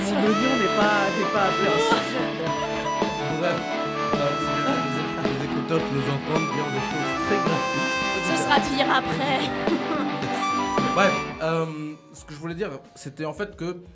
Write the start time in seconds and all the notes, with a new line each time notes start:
Already playing: A1 C3
0.00 E3 G3 C4 E4
0.14 G3 C4 E4
0.26 D2 D3 A3 D4 E4 E5, kick, crash
0.41 A3 D4 E4
0.53 D3 A3 D4 E4, crash
0.58 E4
0.81 D3 A3 D4 E4 C5, snare, crash
1.07 A3 D4 E4, muted overdriven electric guitar stroke, kick, crash
1.23 A3 D4 E4 D5
1.36 D2 D3 A3 D4 E4 E5, kick, crash
1.51 A3 D4 E4
1.64 D3 A3 D4 E4, kick, crash
1.78 snare
1.91 C2 D3 A3 D4 E4, snare, crash
2.05 A3 D4 E4
2.19 D2 D3 A3 D4 E4, kick, crash
2.33 A3 D4 E4, snare
2.46 D2 D3 A3 D4 E4 B5, kick, open hi-hat
2.65 A5
2.74 D3 A3 D4 E4
2.85 B5
3.01 D3 A3 D4 E4 A5, snare, open hi-hat
3.15 A3 D4 E4
3.21 F#5
3.28 A3 D4 E4, muted overdriven electric guitar stroke, kick
3.41 A3 D4 E4 E5
3.56 D3 A3 D4 E4 F#5, kick, open hi-hat
3.71 A3 D4 E4
3.77 E5
3.85 D2 D3 A3 D4 E4
3.96 D5
4.12 D#2 D3 A3 D4 E4 E5, snare, open hi-hat
4.40 D3 A3 D4 E4
4.55 A3 D4 E4
4.68 E2 B2 E3 G#3 B3 E4 G#4, kick, open hi-hat
4.95 E3 G#3 B3 E4 G#4
5.23 E2 B2 E3 G#3 B3 E4 G#4, snare, open hi-hat
5.38 E3 G#3 B3 G#4
5.51 E3 G#3 B3 E4, muted overdriven electric guitar stroke, kick
5.65 E3 G#3 B3 G#4
5.78 E2 B2 E3 G#3 B3 E4, kick, open hi-hat
5.93 E3 G#3 B3 G#4
6.06 E2 E3 G#3 B3 E4 G#4
6.34 B1 E2 B2 E3 G#3 B3 E4 G#4 D6, snare, open hi-hat
6.51 B5
6.62 E3 G#3 B3 E4 G#4 F#5
6.77 E3 G#3 B3 G#4 A5
6.91 C2 C3 E3 G3 C4 E4 G4 F#5, kick, open hi-hat
7.04 E5
7.17 E3 G3 C4 E4 G4 D5
7.44 C3 E3 G3 C4 E4 G4 C5, snare, open hi-hat
7.58 G3 C4 G4
7.73 G3 C4 E4, muted overdriven electric guitar stroke, kick
7.86 G3 C4 G4
8.01 C3 E3 G3 C4 E4, kick, open hi-hat
8.15 G3 C4 G4
8.29 C2 E3 G3 C4 E4 G4
8.56 D2 C3 E3 G3 C4 E4 G4, snare, open hi-hat
8.84 E3 G3 C4 E4 G4
8.97 G3 C4 G4
9.11 G1 G2 D3 G3 B3 D4 G4, kick, open hi-hat
9.39 G3 B3 D4 G4
9.67 G2 D3 G3 B3 D4 G4, snare, open hi-hat
9.81 G3 B3 D4 G4
9.95 G3 B3 D4 G4, muted overdriven electric guitar stroke, kick
10.09 G3 B3 D4 G4
10.22 G2 D3 G3 B3 D4 G4, kick, open hi-hat
10.36 G3 B3 D4 G4
10.42 D6
10.50 G1 G3 B3 D4 G4
10.60 B5
10.77 C#2 G2 D3 G3 B3 D4 G4 D6, snare, open hi-hat
10.96 D6
11.05 D2 D3 A3 D4 F#4, kick, crash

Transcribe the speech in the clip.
Mon oignon n'est pas, n'est pas appelé un sujet. bref. euh, si jamais désolé pour des écouteurs qui nous entendent dire des choses très graphiques. Ce Auditeur. sera pire après. Yes. Bref, euh, ce que je voulais dire, c'était en fait que